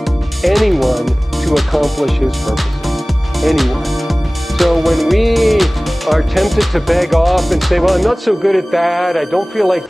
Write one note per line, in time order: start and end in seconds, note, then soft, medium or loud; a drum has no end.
0.00 9.86 D#4 medium
0.00 9.86 A#4 medium
0.00 1.54 F5 medium
0.00 9.86 D6 medium
0.07 0.40 C2 loud
0.07 0.24 D#3 loud
0.07 8.09 D#3 medium
0.07 0.24 A#3 medium
0.07 8.09 A#3 medium
0.07 0.24 D4 medium
0.07 8.09 F4 medium
0.07 0.24 F4 loud
0.07 8.09 D5 medium
0.07 8.15 D6 medium
0.07 kick loud
0.07 closed hi-hat soft
0.07 closed hi-hat medium
0.21 snare soft
0.21 low conga medium
0.32 closed hi-hat medium
0.32 open hi-hat loud
0.46 0.54 C2 loud
0.46 snare soft
0.46 closed hi-hat medium
0.46 high conga medium
0.57 kick loud
0.57 snare loud
0.57 clap loud
0.57 closed hi-hat soft
0.57 closed hi-hat medium
0.72 snare medium
0.72 high conga medium
0.82 0.93 A#1 medium
0.82 1.07 D#3 medium
0.82 1.07 A#3 medium
0.82 1.07 D4 medium
0.82 1.07 F4 medium
0.82 closed hi-hat medium
0.82 open hi-hat medium
0.82 high conga medium
0.82 low conga medium
0.97 closed hi-hat medium
1.07 1.53 C2 loud
1.07 kick loud
1.07 closed hi-hat medium
1.07 closed hi-hat soft
1.22 closed hi-hat soft
1.33 1.69 D#3 medium
1.33 1.69 A#3 medium
1.33 1.69 D4 medium
1.33 1.69 F4 medium
1.33 closed hi-hat medium
1.33 open hi-hat loud
1.33 high conga medium
1.39 8.14 G5 medium
1.47 closed hi-hat soft
1.47 closed hi-hat medium
1.47 low conga medium
1.58 1.78 C2 medium
1.58 kick loud
1.58 snare loud
1.58 clap loud
1.58 closed hi-hat medium
1.58 closed hi-hat soft
1.72 1.87 D#3 medium
1.72 1.87 A#3 medium
1.72 1.87 D4 medium
1.72 1.87 F4 loud
1.72 clap soft
1.72 closed hi-hat soft
1.83 1.94 G1 medium
1.83 closed hi-hat medium
1.83 open hi-hat medium
1.97 snare soft
1.97 closed hi-hat medium
2.08 2.42 C2 medium
2.08 2.81 D#3 medium
2.08 2.81 A#3 medium
2.08 2.82 D4 medium
2.08 2.82 F4 medium
2.08 kick loud
2.08 closed hi-hat medium
2.08 closed hi-hat soft
2.23 low conga medium
2.33 closed hi-hat medium
2.33 open hi-hat medium
2.48 2.56 C2 loud
2.48 closed hi-hat soft
2.48 closed hi-hat medium
2.48 high conga medium
2.58 kick loud
2.58 snare loud
2.58 clap loud
2.58 closed hi-hat medium
2.58 closed hi-hat soft
2.73 high conga medium
2.83 2.95 A#1 medium
2.83 3.01 D#3 medium
2.83 3.01 A#3 medium
2.83 3.01 D4 medium
2.83 3.01 F4 medium
2.83 snare medium
2.83 closed hi-hat medium
2.83 open hi-hat medium
2.83 high conga medium
2.83 low conga medium
2.99 closed hi-hat medium
3.09 3.55 C2 loud
3.09 kick loud
3.09 closed hi-hat medium
3.24 snare medium
3.34 3.51 D#3 medium
3.34 3.51 A#3 medium
3.34 3.52 D4 medium
3.34 3.52 F4 medium
3.34 open hi-hat medium
3.34 open hi-hat loud
3.34 high conga medium
3.49 closed hi-hat medium
3.49 closed hi-hat soft
3.49 low conga medium
3.59 3.79 C2 medium
3.59 kick loud
3.59 snare loud
3.59 clap loud
3.59 closed hi-hat medium
3.59 closed hi-hat soft
3.74 4.07 D#3 medium
3.74 4.08 A#3 medium
3.74 4.08 D4 medium
3.74 4.08 F4 loud
3.85 3.96 G1 medium
3.85 closed hi-hat medium
3.85 open hi-hat medium
3.99 snare medium
3.99 closed hi-hat medium
4.10 4.44 C2 loud
4.10 4.27 D#3 loud
4.10 4.27 A#3 medium
4.10 4.27 D4 medium
4.10 4.27 F4 loud
4.10 kick loud
4.10 closed hi-hat medium
4.24 snare soft
4.24 low conga medium
4.35 closed hi-hat medium
4.35 open hi-hat loud
4.50 4.58 C2 loud
4.50 snare soft
4.50 closed hi-hat medium
4.50 high conga medium
4.60 4.86 A#4 medium
4.60 kick loud
4.60 snare loud
4.60 clap loud
4.60 closed hi-hat medium
4.60 closed hi-hat soft
4.75 snare medium
4.75 high conga medium
4.86 4.97 A#1 medium
4.86 5.11 D#3 medium
4.86 5.11 A#3 medium
4.86 5.11 D4 medium
4.86 5.11 F4 medium
4.86 5.09 C5 loud
4.86 closed hi-hat medium
4.86 open hi-hat medium
4.86 high conga medium
4.86 low conga medium
5.00 closed hi-hat medium
5.11 5.57 C2 loud
5.11 5.52 D5 loud
5.11 kick loud
5.11 closed hi-hat medium
5.25 closed hi-hat soft
5.36 5.72 D#3 medium
5.36 5.72 A#3 medium
5.36 5.72 D4 medium
5.36 5.72 F4 medium
5.36 closed hi-hat medium
5.36 open hi-hat medium
5.36 high conga medium
5.50 5.84 A#4 loud
5.50 closed hi-hat soft
5.50 closed hi-hat medium
5.50 low conga medium
5.61 5.81 C2 medium
5.61 kick loud
5.61 snare loud
5.61 clap loud
5.61 closed hi-hat medium
5.75 5.90 D#3 medium
5.75 5.90 A#3 medium
5.75 5.90 D4 medium
5.75 5.90 F4 medium
5.75 clap soft
5.75 closed hi-hat soft
5.86 5.97 G1 medium
5.86 6.13 C5 medium
5.86 snare loud
5.86 closed hi-hat medium
5.86 open hi-hat medium
6.01 snare loud
6.01 closed hi-hat medium
6.11 6.45 C2 loud
6.11 6.85 D#3 medium
6.11 6.85 A#3 medium
6.11 6.85 D4 medium
6.11 6.85 F4 medium
6.11 6.38 D5 loud
6.11 kick loud
6.11 closed hi-hat medium
6.27 low conga medium
6.37 7.09 C5 medium
6.37 snare loud
6.37 closed hi-hat medium
6.37 open hi-hat medium
6.51 6.59 C2 loud
6.51 closed hi-hat soft
6.51 closed hi-hat medium
6.51 high conga medium
6.62 kick loud
6.62 snare loud
6.62 clap loud
6.62 closed hi-hat medium
6.77 high conga medium
6.87 6.98 A#1 loud
6.87 7.04 D#3 medium
6.87 7.04 A#3 medium
6.87 7.04 D4 medium
6.87 7.04 F4 loud
6.87 snare medium
6.87 closed hi-hat medium
6.87 open hi-hat medium
6.87 high conga medium
6.87 low conga medium
7.02 closed hi-hat medium
7.12 7.39 C2 loud
7.12 kick loud
7.12 closed hi-hat medium
7.27 snare medium
7.27 clap soft
7.37 7.49 G1 loud
7.37 7.55 D#3 medium
7.37 7.55 A#3 medium
7.37 7.55 D4 medium
7.37 7.55 F4 medium
7.37 open hi-hat medium
7.37 open hi-hat loud
7.37 high conga medium
7.52 8.09 C2 medium
7.52 closed hi-hat soft
7.52 closed hi-hat medium
7.52 low conga medium
7.63 kick loud
7.63 snare loud
7.63 clap loud
7.63 closed hi-hat medium
7.77 8.11 D#3 medium
7.77 8.11 A#3 medium
7.77 8.11 D4 medium
7.77 8.11 F4 loud
7.88 snare loud
7.88 closed hi-hat medium
7.88 open hi-hat medium
8.03 snare medium
8.03 closed hi-hat medium
8.13 9.86 A#3 medium
8.13 9.86 D#4 medium
8.13 9.86 F4 medium
8.13 9.86 C5 medium
8.13 9.86 D6 medium
8.13 9.86 G6 medium
8.13 closed hi-hat medium
8.28 snare soft
8.39 9.86 C5 medium
8.39 closed hi-hat medium
8.53 snare soft
8.64 closed hi-hat medium
8.78 snare medium
8.89 closed hi-hat medium
9.05 9.86 F5 medium
9.14 closed hi-hat medium
9.29 closed hi-hat soft
9.39 closed hi-hat medium
9.54 closed hi-hat soft
9.65 closed hi-hat medium